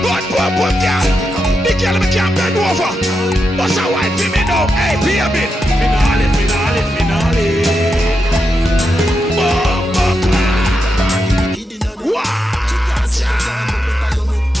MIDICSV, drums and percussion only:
0, 0, Header, 1, 2, 480
1, 0, Start_track
1, 0, Tempo, 662252
1, 1235, Time_signature, 4, 2, 24, 8
1, 8372, End_track
2, 0, Start_track
2, 0, Title_t, "Drums"
2, 33, Note_on_c, 9, 42, 60
2, 106, Note_off_c, 9, 42, 0
2, 150, Note_on_c, 9, 42, 61
2, 222, Note_off_c, 9, 42, 0
2, 267, Note_on_c, 9, 42, 66
2, 340, Note_off_c, 9, 42, 0
2, 507, Note_on_c, 9, 42, 64
2, 510, Note_on_c, 9, 36, 83
2, 579, Note_off_c, 9, 42, 0
2, 583, Note_off_c, 9, 36, 0
2, 742, Note_on_c, 9, 42, 60
2, 746, Note_on_c, 9, 38, 101
2, 814, Note_off_c, 9, 42, 0
2, 819, Note_off_c, 9, 38, 0
2, 985, Note_on_c, 9, 42, 59
2, 1058, Note_off_c, 9, 42, 0
2, 1222, Note_on_c, 9, 42, 66
2, 1229, Note_on_c, 9, 36, 109
2, 1295, Note_off_c, 9, 42, 0
2, 1301, Note_off_c, 9, 36, 0
2, 1471, Note_on_c, 9, 36, 78
2, 1473, Note_on_c, 9, 42, 69
2, 1544, Note_off_c, 9, 36, 0
2, 1545, Note_off_c, 9, 42, 0
2, 1710, Note_on_c, 9, 42, 64
2, 1714, Note_on_c, 9, 38, 94
2, 1782, Note_off_c, 9, 42, 0
2, 1786, Note_off_c, 9, 38, 0
2, 1952, Note_on_c, 9, 42, 61
2, 2024, Note_off_c, 9, 42, 0
2, 2194, Note_on_c, 9, 42, 62
2, 2267, Note_off_c, 9, 42, 0
2, 2435, Note_on_c, 9, 36, 89
2, 2435, Note_on_c, 9, 42, 73
2, 2507, Note_off_c, 9, 36, 0
2, 2507, Note_off_c, 9, 42, 0
2, 2680, Note_on_c, 9, 42, 61
2, 2684, Note_on_c, 9, 38, 98
2, 2752, Note_off_c, 9, 42, 0
2, 2756, Note_off_c, 9, 38, 0
2, 2919, Note_on_c, 9, 42, 53
2, 2992, Note_off_c, 9, 42, 0
2, 3037, Note_on_c, 9, 42, 63
2, 3110, Note_off_c, 9, 42, 0
2, 3158, Note_on_c, 9, 36, 106
2, 3160, Note_on_c, 9, 42, 67
2, 3231, Note_off_c, 9, 36, 0
2, 3232, Note_off_c, 9, 42, 0
2, 3397, Note_on_c, 9, 36, 83
2, 3399, Note_on_c, 9, 42, 65
2, 3470, Note_off_c, 9, 36, 0
2, 3472, Note_off_c, 9, 42, 0
2, 3633, Note_on_c, 9, 42, 60
2, 3638, Note_on_c, 9, 38, 84
2, 3706, Note_off_c, 9, 42, 0
2, 3710, Note_off_c, 9, 38, 0
2, 3876, Note_on_c, 9, 42, 62
2, 3948, Note_off_c, 9, 42, 0
2, 3995, Note_on_c, 9, 42, 60
2, 4068, Note_off_c, 9, 42, 0
2, 4113, Note_on_c, 9, 42, 62
2, 4186, Note_off_c, 9, 42, 0
2, 4348, Note_on_c, 9, 42, 60
2, 4354, Note_on_c, 9, 36, 88
2, 4421, Note_off_c, 9, 42, 0
2, 4426, Note_off_c, 9, 36, 0
2, 4590, Note_on_c, 9, 42, 59
2, 4595, Note_on_c, 9, 38, 105
2, 4663, Note_off_c, 9, 42, 0
2, 4667, Note_off_c, 9, 38, 0
2, 4833, Note_on_c, 9, 42, 51
2, 4905, Note_off_c, 9, 42, 0
2, 5073, Note_on_c, 9, 36, 103
2, 5074, Note_on_c, 9, 42, 68
2, 5145, Note_off_c, 9, 36, 0
2, 5146, Note_off_c, 9, 42, 0
2, 5312, Note_on_c, 9, 42, 62
2, 5313, Note_on_c, 9, 36, 79
2, 5385, Note_off_c, 9, 36, 0
2, 5385, Note_off_c, 9, 42, 0
2, 5545, Note_on_c, 9, 42, 61
2, 5550, Note_on_c, 9, 38, 94
2, 5618, Note_off_c, 9, 42, 0
2, 5622, Note_off_c, 9, 38, 0
2, 5790, Note_on_c, 9, 42, 64
2, 5862, Note_off_c, 9, 42, 0
2, 6031, Note_on_c, 9, 42, 67
2, 6103, Note_off_c, 9, 42, 0
2, 6275, Note_on_c, 9, 36, 85
2, 6278, Note_on_c, 9, 42, 72
2, 6347, Note_off_c, 9, 36, 0
2, 6350, Note_off_c, 9, 42, 0
2, 6514, Note_on_c, 9, 42, 60
2, 6518, Note_on_c, 9, 38, 93
2, 6586, Note_off_c, 9, 42, 0
2, 6590, Note_off_c, 9, 38, 0
2, 6754, Note_on_c, 9, 42, 62
2, 6826, Note_off_c, 9, 42, 0
2, 6874, Note_on_c, 9, 42, 61
2, 6946, Note_off_c, 9, 42, 0
2, 6991, Note_on_c, 9, 42, 72
2, 6994, Note_on_c, 9, 36, 104
2, 7064, Note_off_c, 9, 42, 0
2, 7067, Note_off_c, 9, 36, 0
2, 7236, Note_on_c, 9, 36, 83
2, 7237, Note_on_c, 9, 42, 66
2, 7309, Note_off_c, 9, 36, 0
2, 7310, Note_off_c, 9, 42, 0
2, 7481, Note_on_c, 9, 42, 60
2, 7485, Note_on_c, 9, 38, 96
2, 7553, Note_off_c, 9, 42, 0
2, 7557, Note_off_c, 9, 38, 0
2, 7718, Note_on_c, 9, 42, 57
2, 7790, Note_off_c, 9, 42, 0
2, 7837, Note_on_c, 9, 42, 62
2, 7909, Note_off_c, 9, 42, 0
2, 7954, Note_on_c, 9, 42, 61
2, 8026, Note_off_c, 9, 42, 0
2, 8189, Note_on_c, 9, 42, 62
2, 8193, Note_on_c, 9, 36, 86
2, 8262, Note_off_c, 9, 42, 0
2, 8266, Note_off_c, 9, 36, 0
2, 8372, End_track
0, 0, End_of_file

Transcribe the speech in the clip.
Good pum pum girl. The girl me can bend over. What's a white for me now? Hey, baby. Me nah lift, me nah lift, me nah lift. Bum buckler. Watch out.